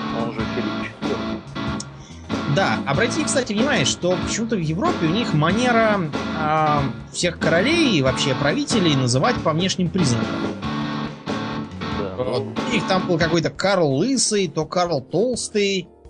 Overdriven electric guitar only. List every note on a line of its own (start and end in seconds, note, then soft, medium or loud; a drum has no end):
0.00 0.22 D3 medium
0.00 0.22 A3 medium
0.00 0.22 C4 medium
0.00 0.22 F#4 medium
0.38 0.60 A2 medium
0.38 0.60 G3 medium
0.38 0.59 C#4 medium
0.38 0.59 E4 medium
0.60 0.80 A2 medium
0.60 0.81 G3 medium
0.60 0.81 C#4 medium
0.60 0.81 E4 medium
0.81 muted overdriven electric guitar stroke soft
1.02 1.31 A2 medium
1.02 1.31 G3 medium
1.02 1.31 C#4 medium
1.02 1.31 E4 medium
1.56 1.74 A2 medium
1.56 1.73 G3 medium
1.56 1.73 C#4 medium
1.56 1.73 E4 medium
2.30 2.51 A2 medium
2.30 2.51 G3 medium
2.30 2.51 C#4 medium
2.30 2.50 E4 medium
2.51 2.77 A2 medium
2.51 2.77 G3 medium
2.51 2.77 C#4 medium
2.51 2.76 E4 medium
2.93 3.15 A2 medium
2.93 3.14 G3 loud
2.93 3.14 C#4 medium
2.93 3.14 E4 loud
3.15 3.36 A2 medium
3.15 3.36 G3 medium
3.15 3.37 C#4 medium
3.15 3.37 E4 medium
3.37 muted overdriven electric guitar stroke soft
3.57 3.86 A2 medium
3.57 3.86 G3 medium
3.57 3.86 C#4 loud
3.57 3.86 E4 loud
4.11 4.29 A2 medium
4.11 4.28 G3 medium
4.11 4.28 C#4 medium
4.11 4.28 E4 medium
4.85 5.06 A2 medium
4.85 5.06 G3 medium
4.85 5.05 C#4 medium
4.85 5.05 E4 loud
5.06 5.32 A2 medium
5.06 5.32 G3 medium
5.06 5.32 C#4 medium
5.06 5.32 E4 medium
5.49 5.71 A2 loud
5.49 5.71 G3 loud
5.49 5.71 C#4 loud
5.49 5.70 E4 loud
5.71 5.92 A2 medium
5.71 5.92 G3 medium
5.71 5.93 C#4 medium
5.71 5.93 E4 loud
5.93 muted overdriven electric guitar stroke soft
6.13 6.42 A2 medium
6.13 6.42 G3 loud
6.13 6.42 C#4 medium
6.13 6.42 E4 medium
6.66 6.85 A2 medium
6.66 6.84 G3 medium
6.66 6.84 C#4 medium
6.66 6.84 E4 loud
7.41 7.63 A2 medium
7.41 7.63 G3 medium
7.41 7.62 C#4 loud
7.41 7.62 E4 loud
7.63 7.89 A2 medium
7.63 7.89 G3 medium
7.63 7.88 C#4 medium
7.63 7.88 E4 medium
8.06 8.28 D3 medium
8.06 8.28 A3 loud
8.06 8.27 C4 medium
8.06 8.27 F#4 loud
8.28 8.49 D3 medium
8.28 8.49 A3 medium
8.28 8.49 C4 medium
8.28 8.50 F#4 loud
8.50 muted overdriven electric guitar stroke soft
8.70 8.98 D3 medium
8.70 8.99 A3 loud
8.70 8.99 C4 loud
8.70 8.99 F#4 medium
9.24 9.35 D3 medium
9.24 9.35 A3 medium
9.24 9.35 C4 medium
9.24 9.35 F#4 medium
9.98 10.20 A2 medium
9.98 10.20 G3 loud
9.98 10.19 C#4 medium
9.98 10.19 E4 medium
10.20 10.46 A2 medium
10.20 10.46 G3 medium
10.20 10.45 C#4 medium
10.20 10.45 E4 medium
10.62 10.84 D3 medium
10.62 10.84 A3 medium
10.62 10.83 C4 medium
10.62 10.83 F#4 medium
10.84 11.05 D3 medium
10.84 11.05 A3 medium
10.84 11.06 C4 medium
10.84 11.06 F#4 medium
11.06 muted overdriven electric guitar stroke soft
11.27 11.56 D3 medium
11.27 11.56 A3 medium
11.27 11.56 C4 loud
11.27 11.56 F#4 medium
11.81 11.99 D3 medium
11.81 11.99 A3 medium
11.81 11.99 C4 medium
11.81 11.98 F#4 medium
12.56 12.78 D3 medium
12.56 12.78 A3 medium
12.56 12.77 C4 medium
12.56 12.77 F#4 medium
12.78 13.04 D3 medium
12.78 13.03 A3 medium
12.78 13.03 C4 medium
12.78 13.03 F#4 medium
13.20 13.35 D3 medium
13.20 13.35 A3 medium
13.20 13.35 C4 loud
13.20 13.35 F#4 loud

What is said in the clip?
Он же Филипп IV. Да, обратите, кстати, внимание, что почему-то в Европе у них манера э, всех королей и вообще правителей называть по внешним признакам. Да. Ну... У них там был какой-то Карл Лысый, то Карл Толстый.